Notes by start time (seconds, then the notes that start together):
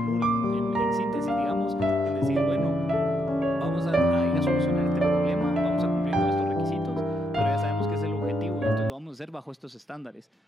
Already playing: A#2 C6
0.08 A#3
0.22 D6
0.43 G3
0.75 A#4 A#5
1.13 D4
1.28 F5
1.50 G3
1.79 G2 E5
2.22 C#3
2.36 D5
2.57 E3
2.89 A4 E5
3.27 C#4
3.42 C#5
3.63 E3
3.94 F2 D5
4.33 D3
4.47 C5
4.68 F3
5.01 A4 D5
5.41 D4
5.56 E5
5.78 F3
6.13 G2 G5
6.55 E3
6.96 E4 A#4
7.34 G#2 F5
7.80 G#3
8.21 D4 B4
8.62 A2 C#5